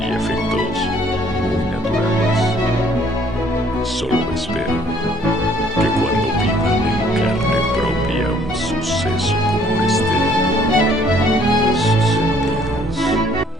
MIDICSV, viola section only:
0, 0, Header, 1, 2, 480
1, 0, Start_track
1, 0, Key_signature, 4, "major"
1, 0, Tempo, 363416
1, 1008, Time_signature, 3, 2, 24, 8
1, 3404, Tempo, 380228
1, 6284, Tempo, 364520
1, 14444, Tempo, 379747
1, 17456, End_track
2, 0, Start_track
2, 0, Title_t, "Viola section"
2, 0, Program_c, 0, 48
2, 0, Note_on_c, 0, 57, 34
2, 0, Note_on_c, 0, 61, 33
2, 2382, Note_off_c, 0, 57, 0
2, 2384, Note_off_c, 0, 61, 0
2, 2439, Note_on_c, 0, 61, 45
2, 2442, Note_on_c, 0, 54, 47
2, 3354, Note_off_c, 0, 61, 0
2, 3355, Note_off_c, 0, 54, 0
2, 3395, Note_on_c, 0, 61, 38
2, 3396, Note_on_c, 0, 54, 39
2, 3874, Note_off_c, 0, 61, 0
2, 3875, Note_off_c, 0, 54, 0
2, 3877, Note_on_c, 0, 64, 31
2, 3878, Note_on_c, 0, 59, 31
2, 4358, Note_off_c, 0, 59, 0
2, 4367, Note_off_c, 0, 64, 0
2, 4374, Note_on_c, 0, 59, 31
2, 4382, Note_on_c, 0, 64, 32
2, 4855, Note_off_c, 0, 59, 0
2, 4859, Note_off_c, 0, 64, 0
2, 4867, Note_on_c, 0, 63, 28
2, 4876, Note_on_c, 0, 59, 29
2, 4971, Note_off_c, 0, 59, 0
2, 5109, Note_off_c, 0, 63, 0
2, 5339, Note_on_c, 0, 52, 34
2, 5339, Note_on_c, 0, 59, 36
2, 5556, Note_off_c, 0, 52, 0
2, 5561, Note_off_c, 0, 59, 0
2, 5572, Note_on_c, 0, 52, 26
2, 5575, Note_on_c, 0, 59, 26
2, 5668, Note_off_c, 0, 52, 0
2, 5670, Note_off_c, 0, 59, 0
2, 5808, Note_on_c, 0, 52, 30
2, 5811, Note_on_c, 0, 56, 26
2, 5904, Note_off_c, 0, 52, 0
2, 5906, Note_off_c, 0, 56, 0
2, 6042, Note_on_c, 0, 52, 39
2, 6043, Note_on_c, 0, 59, 42
2, 6263, Note_off_c, 0, 52, 0
2, 6263, Note_off_c, 0, 59, 0
2, 6279, Note_on_c, 0, 52, 37
2, 6283, Note_on_c, 0, 59, 31
2, 6376, Note_off_c, 0, 52, 0
2, 6379, Note_off_c, 0, 59, 0
2, 6516, Note_on_c, 0, 56, 31
2, 6517, Note_on_c, 0, 52, 36
2, 6613, Note_off_c, 0, 52, 0
2, 6613, Note_off_c, 0, 56, 0
2, 6774, Note_on_c, 0, 61, 39
2, 6780, Note_on_c, 0, 52, 44
2, 6978, Note_off_c, 0, 61, 0
2, 6980, Note_off_c, 0, 52, 0
2, 6994, Note_on_c, 0, 61, 33
2, 6996, Note_on_c, 0, 52, 33
2, 7091, Note_off_c, 0, 61, 0
2, 7092, Note_off_c, 0, 52, 0
2, 7234, Note_on_c, 0, 49, 36
2, 7235, Note_on_c, 0, 57, 36
2, 7329, Note_off_c, 0, 49, 0
2, 7330, Note_off_c, 0, 57, 0
2, 7468, Note_on_c, 0, 52, 54
2, 7468, Note_on_c, 0, 61, 51
2, 7690, Note_off_c, 0, 52, 0
2, 7690, Note_off_c, 0, 61, 0
2, 7710, Note_on_c, 0, 52, 39
2, 7710, Note_on_c, 0, 61, 42
2, 7803, Note_off_c, 0, 52, 0
2, 7804, Note_off_c, 0, 61, 0
2, 7938, Note_on_c, 0, 57, 40
2, 7939, Note_on_c, 0, 49, 45
2, 8034, Note_off_c, 0, 49, 0
2, 8034, Note_off_c, 0, 57, 0
2, 8177, Note_on_c, 0, 59, 43
2, 8178, Note_on_c, 0, 52, 45
2, 9080, Note_off_c, 0, 52, 0
2, 9080, Note_off_c, 0, 59, 0
2, 9134, Note_on_c, 0, 54, 44
2, 9139, Note_on_c, 0, 57, 45
2, 9615, Note_on_c, 0, 56, 36
2, 9622, Note_off_c, 0, 54, 0
2, 9622, Note_on_c, 0, 52, 34
2, 9625, Note_off_c, 0, 57, 0
2, 10092, Note_off_c, 0, 56, 0
2, 10102, Note_off_c, 0, 52, 0
2, 10108, Note_on_c, 0, 56, 35
2, 10116, Note_on_c, 0, 52, 38
2, 10207, Note_off_c, 0, 56, 0
2, 10348, Note_on_c, 0, 57, 34
2, 10448, Note_off_c, 0, 57, 0
2, 10584, Note_on_c, 0, 51, 35
2, 10592, Note_on_c, 0, 59, 34
2, 10595, Note_off_c, 0, 52, 0
2, 10837, Note_off_c, 0, 59, 0
2, 10838, Note_off_c, 0, 51, 0
2, 11079, Note_on_c, 0, 52, 35
2, 11082, Note_on_c, 0, 59, 36
2, 12001, Note_off_c, 0, 52, 0
2, 12057, Note_on_c, 0, 51, 40
2, 12294, Note_on_c, 0, 52, 42
2, 12300, Note_off_c, 0, 51, 0
2, 12485, Note_off_c, 0, 59, 0
2, 12536, Note_on_c, 0, 54, 41
2, 12539, Note_off_c, 0, 52, 0
2, 12539, Note_on_c, 0, 57, 43
2, 12768, Note_off_c, 0, 57, 0
2, 12784, Note_on_c, 0, 57, 47
2, 12880, Note_off_c, 0, 57, 0
2, 13015, Note_on_c, 0, 59, 52
2, 13019, Note_on_c, 0, 52, 50
2, 13020, Note_off_c, 0, 54, 0
2, 13112, Note_off_c, 0, 59, 0
2, 13259, Note_on_c, 0, 61, 53
2, 13483, Note_off_c, 0, 61, 0
2, 13498, Note_off_c, 0, 52, 0
2, 13499, Note_on_c, 0, 61, 51
2, 13507, Note_on_c, 0, 54, 56
2, 13739, Note_off_c, 0, 54, 0
2, 13739, Note_on_c, 0, 56, 56
2, 13960, Note_off_c, 0, 61, 0
2, 13972, Note_off_c, 0, 56, 0
2, 13981, Note_on_c, 0, 62, 54
2, 13983, Note_on_c, 0, 57, 53
2, 14906, Note_on_c, 0, 59, 44
2, 14910, Note_on_c, 0, 56, 52
2, 14916, Note_off_c, 0, 62, 0
2, 14917, Note_off_c, 0, 57, 0
2, 15145, Note_off_c, 0, 56, 0
2, 15158, Note_on_c, 0, 54, 45
2, 15382, Note_off_c, 0, 59, 0
2, 15388, Note_on_c, 0, 52, 37
2, 15392, Note_on_c, 0, 61, 36
2, 15394, Note_off_c, 0, 54, 0
2, 16590, Note_off_c, 0, 52, 0
2, 16617, Note_off_c, 0, 61, 0
2, 16848, Note_on_c, 0, 61, 40
2, 16852, Note_on_c, 0, 64, 39
2, 17072, Note_off_c, 0, 61, 0
2, 17075, Note_off_c, 0, 64, 0
2, 17094, Note_on_c, 0, 61, 40
2, 17095, Note_on_c, 0, 57, 38
2, 17309, Note_off_c, 0, 61, 0
2, 17324, Note_on_c, 0, 61, 44
2, 17324, Note_on_c, 0, 64, 42
2, 17328, Note_off_c, 0, 57, 0
2, 17456, Note_off_c, 0, 61, 0
2, 17456, Note_off_c, 0, 64, 0
2, 17456, End_track
0, 0, End_of_file